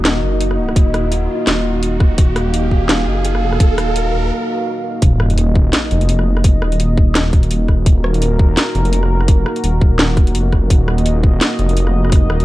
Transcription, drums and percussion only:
0.05 snare, closed hi-hat
0.41 closed hi-hat
0.51 cross-stick
0.69 cross-stick
0.76 kick, closed hi-hat
0.94 cross-stick, closed hi-hat
1.12 closed hi-hat
1.47 snare, closed hi-hat
1.83 closed hi-hat
2.00 kick, cross-stick
2.18 kick, closed hi-hat
2.36 cross-stick, closed hi-hat
2.54 closed hi-hat
2.71 kick
2.89 snare, closed hi-hat
3.25 closed hi-hat
3.35 cross-stick
3.52 cross-stick
3.60 kick, closed hi-hat
3.78 cross-stick, closed hi-hat
3.96 closed hi-hat
5.02 kick, closed hi-hat
5.20 cross-stick
5.30 closed hi-hat
5.38 closed hi-hat
5.55 kick
5.73 snare, closed hi-hat
5.91 closed hi-hat
6.01 closed hi-hat
6.09 closed hi-hat
6.19 cross-stick
6.37 cross-stick
6.44 kick, closed hi-hat
6.62 cross-stick
6.72 closed hi-hat
6.80 closed hi-hat
6.97 kick
7.15 snare, closed hi-hat
7.33 kick, closed hi-hat
7.43 closed hi-hat
7.51 closed hi-hat
7.68 kick, cross-stick
7.86 kick, closed hi-hat
8.04 cross-stick
8.14 closed hi-hat
8.22 closed hi-hat
8.39 kick
8.57 snare, closed hi-hat
8.75 closed hi-hat
8.85 closed hi-hat
8.93 closed hi-hat
9.03 cross-stick
9.21 cross-stick
9.28 kick, closed hi-hat
9.46 cross-stick
9.56 closed hi-hat
9.64 closed hi-hat
9.81 kick
9.99 snare
10.17 kick, cross-stick, closed hi-hat
10.27 closed hi-hat
10.35 closed hi-hat
10.52 kick, cross-stick
10.70 kick, closed hi-hat
10.88 cross-stick
10.98 closed hi-hat
11.06 closed hi-hat
11.24 kick
11.41 snare, closed hi-hat
11.59 closed hi-hat
11.69 closed hi-hat
11.77 closed hi-hat
11.87 cross-stick
12.05 cross-stick
12.10 kick, cross-stick, closed hi-hat
12.16 cross-stick
12.30 cross-stick
12.40 closed hi-hat

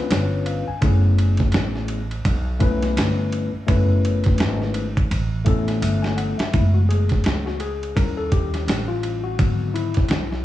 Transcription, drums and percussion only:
0.11 snare, hi-hat pedal, ride
0.46 ride
0.82 kick, ride
1.19 ride
1.37 kick, snare, ride
1.52 snare, hi-hat pedal, ride
1.75 snare
1.88 ride
2.11 ride
2.25 kick, ride
2.60 kick, ride
2.82 snare, ride
2.97 snare, hi-hat pedal, ride
3.32 ride
3.68 kick, ride
4.05 ride
4.24 kick, snare, ride
4.38 snare, hi-hat pedal, ride
4.62 snare
4.74 ride
4.97 kick, ride
5.11 ride
5.46 kick, ride
5.68 snare, ride
5.82 hi-hat pedal, ride
6.04 snare
6.18 ride
6.39 snare, ride
6.53 kick, ride
6.91 ride
7.09 kick, snare, ride
7.24 snare, hi-hat pedal, ride
7.47 snare
7.60 ride
7.83 ride
7.97 kick, ride
8.32 kick, ride
8.54 snare, ride
8.68 snare, hi-hat pedal, ride
9.03 ride
9.39 kick, ride
9.76 ride
9.94 kick, snare, ride
10.09 snare, hi-hat pedal, ride
10.32 snare

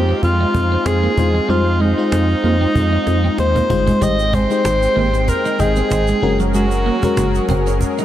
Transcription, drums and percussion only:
0.09 cajon slap
0.23 cajon bass, cajon slap
0.40 cajon slap
0.55 cajon bass
0.72 cajon slap
0.86 cajon slap
1.03 cajon slap
1.18 cajon bass
1.35 cajon slap
1.49 cajon slap
1.67 cajon slap
1.80 cajon slap
1.98 cajon slap
2.12 cajon slap
2.30 cajon slap
2.44 cajon slap
2.61 cajon slap
2.75 cajon bass, cajon slap
3.07 cajon slap
3.24 cajon slap
3.38 cajon slap
3.56 cajon bass
3.70 cajon bass
3.87 cajon bass
4.02 cajon bass, shaker
4.19 shaker
4.33 cajon bass
4.51 shaker
4.65 cajon slap, shaker
4.82 shaker
4.97 cajon slap
5.14 shaker
5.28 cajon bass, cajon slap, shaker
5.45 shaker
5.60 cajon bass, shaker
5.76 shaker
5.91 cajon slap, shaker
6.07 shaker
6.40 shaker
6.54 cajon slap, shaker
6.71 shaker
6.86 cajon slap
7.03 cajon bass, shaker
7.17 cajon slap, shaker
7.35 shaker
7.49 cajon bass
7.67 shaker
7.81 cajon bass, cajon slap, shaker
7.98 shaker

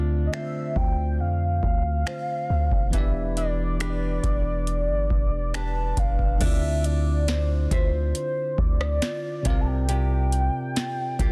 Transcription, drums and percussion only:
0.34 finger snap
0.76 kick
1.63 kick
2.07 finger snap
2.72 kick
2.93 kick, closed hi-hat
3.37 closed hi-hat
3.80 finger snap, closed hi-hat
4.23 kick, closed hi-hat
4.67 closed hi-hat
5.10 kick
5.54 finger snap, closed hi-hat
5.97 kick, closed hi-hat
6.19 kick
6.41 kick, closed hi-hat, crash
6.84 closed hi-hat
7.28 snare, closed hi-hat
7.71 kick, closed hi-hat
8.15 closed hi-hat
8.58 kick
8.81 cross-stick
9.02 snare, closed hi-hat
9.45 kick, closed hi-hat
9.89 closed hi-hat
10.32 closed hi-hat
10.76 snare, closed hi-hat
11.19 kick, closed hi-hat

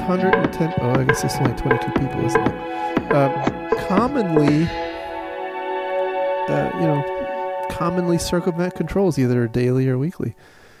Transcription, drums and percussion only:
0.08 shaker
0.18 high conga, shaker
0.33 cross-stick, shaker
0.44 kick, shaker
0.59 shaker
0.71 shaker
0.84 shaker
0.95 kick, shaker
1.09 cross-stick, shaker
1.21 shaker
1.34 mid tom, shaker
1.45 kick, shaker
1.60 shaker
1.71 cross-stick, shaker
1.86 shaker
1.96 kick
2.10 mid tom
2.21 mid tom, shaker
2.35 cross-stick, shaker
2.46 kick
2.72 shaker
2.97 kick
3.10 cross-stick
3.22 shaker
3.36 mid tom
3.47 kick
3.72 cross-stick
3.97 kick, mid tom
4.23 shaker
4.36 cross-stick
4.47 kick, crash

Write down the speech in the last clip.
110. Oh, I guess it's only 22 people, isn't it? Um, commonly, uh, you know, commonly circumvent controls either daily or weekly.